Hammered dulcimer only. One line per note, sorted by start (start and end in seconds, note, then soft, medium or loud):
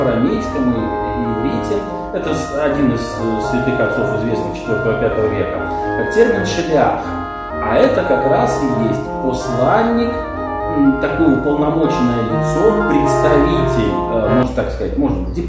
0.00 0.28 D#4 medium
0.00 1.24 F4 medium
0.00 0.77 G#4 medium
0.00 0.53 A#4 medium
0.28 1.00 D#4 medium
0.53 2.94 A#4 medium
0.77 3.18 G#4 medium
1.01 1.48 D#4 medium
1.25 1.73 F4 medium
1.48 2.70 D#4 medium
1.73 2.22 F4 medium
2.22 3.67 F4 medium
2.71 3.43 D#4 medium
2.95 5.34 A#4 medium
3.19 5.58 G#4 medium
3.43 3.91 D#4 medium
3.67 4.15 F4 medium
3.91 5.11 D#4 medium
4.15 4.63 F4 medium
4.64 6.05 F4 medium
5.11 5.82 D#4 medium
5.35 7.74 A#4 medium
5.58 7.97 G#4 medium
5.82 6.30 D#4 medium
6.06 6.54 F4 medium
6.31 7.50 D#4 medium
6.54 7.02 F4 medium
7.02 8.45 F4 medium
7.50 8.21 D#4 medium
7.74 10.12 A#4 medium
7.98 10.36 G#4 medium
8.21 8.69 D#4 medium
8.45 8.92 F4 medium
8.69 9.88 D#4 medium
8.93 9.40 F4 medium
9.40 10.85 F4 medium
9.88 10.60 D#4 medium
10.12 12.55 A#4 medium
10.37 12.79 G#4 medium
10.61 11.09 D#4 medium
10.86 11.34 F4 medium
11.10 12.30 D#4 medium
11.34 11.83 F4 medium
11.83 13.28 F4 medium
12.31 13.03 D#4 medium
12.55 14.43 A#4 medium
12.80 14.43 G#4 medium
13.03 13.52 D#4 medium
13.28 13.76 F4 medium
13.52 14.43 D#4 medium
13.76 14.23 F4 medium
14.24 14.43 F4 medium